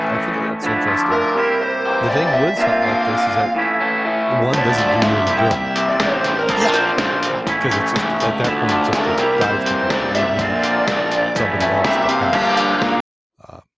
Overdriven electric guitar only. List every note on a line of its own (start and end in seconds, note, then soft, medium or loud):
0.00 0.13 E3 medium
0.00 0.13 A3 medium
0.00 0.14 C#4 medium
0.14 0.46 E3 medium
0.14 0.46 A3 medium
0.14 0.47 C#4 medium
0.87 1.10 F3 medium
0.87 1.11 A3 medium
0.87 1.11 D4 medium
0.87 1.11 F4 medium
1.11 1.36 F3 medium
1.11 1.36 A3 medium
1.11 1.37 D4 medium
1.11 1.37 F4 medium
1.86 2.08 E3 medium
1.86 2.08 A#3 medium
1.86 2.09 C4 medium
1.86 2.10 G4 loud
2.09 2.41 E3 medium
2.09 2.41 A#3 medium
2.09 2.42 C4 medium
2.09 2.42 G4 medium
2.83 3.06 A#3 medium
2.83 3.07 D4 medium
2.83 3.07 F4 medium
3.07 3.39 A#3 medium
3.07 3.39 D4 medium
3.07 3.39 F4 medium
3.81 4.04 E3 medium
3.81 4.04 A3 medium
3.81 4.05 C#4 medium
4.05 4.37 E3 medium
4.05 4.37 A3 medium
4.05 4.37 C#4 medium
4.78 5.01 F3 medium
4.78 5.01 A3 medium
4.78 5.02 D4 medium
4.78 5.02 F4 medium
5.02 5.27 F3 medium
5.02 5.27 A3 medium
5.02 5.27 D4 medium
5.02 5.27 F4 medium
5.76 6.00 E3 medium
5.76 6.00 A#3 medium
5.76 6.00 C4 medium
5.76 6.00 G4 medium
6.01 6.32 E3 medium
6.01 6.32 A#3 medium
6.01 6.33 C4 medium
6.01 6.33 G4 medium
6.74 6.96 F3 medium
6.74 6.97 A#3 medium
6.74 6.98 D4 medium
6.74 6.98 F4 medium
6.98 7.29 F3 medium
6.98 7.30 A#3 medium
6.98 7.30 D4 medium
6.98 7.30 F4 medium
7.71 7.94 E3 medium
7.71 7.95 A3 medium
7.71 7.95 C#4 loud
7.95 8.27 E3 medium
7.95 8.27 A3 medium
7.95 8.28 C#4 medium
8.68 8.92 F3 medium
8.68 8.92 A3 medium
8.68 8.93 D4 medium
8.68 8.93 F4 medium
8.93 9.17 F3 medium
8.93 9.17 A3 medium
8.93 9.18 D4 medium
8.93 9.18 F4 medium
9.66 9.89 E3 medium
9.66 9.90 A#3 medium
9.66 9.91 C4 medium
9.66 9.90 G4 medium
9.91 10.22 E3 medium
9.91 10.22 A#3 medium
9.91 10.22 C4 medium
9.91 10.23 G4 medium
10.63 10.87 F3 medium
10.63 10.88 A#3 medium
10.63 10.88 D4 medium
10.63 10.87 F4 medium
10.88 11.19 F3 medium
10.88 11.20 A#3 medium
10.88 11.20 D4 medium
10.88 11.20 F4 medium
11.61 11.84 E3 medium
11.61 11.85 A3 medium
11.61 11.85 C#4 medium
11.85 12.16 E3 medium
11.85 12.16 A#3 medium
11.85 12.17 C4 medium
11.85 12.17 G4 medium
12.33 13.00 A#3 medium
12.33 13.00 D4 loud
12.33 13.00 G4 medium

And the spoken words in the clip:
I think it looks interesting. The thing with something like this is that one doesn't do you any good Yeah. Yeah. Because it's just at that point it's just a dive computer. You need somebody else to have it, uh,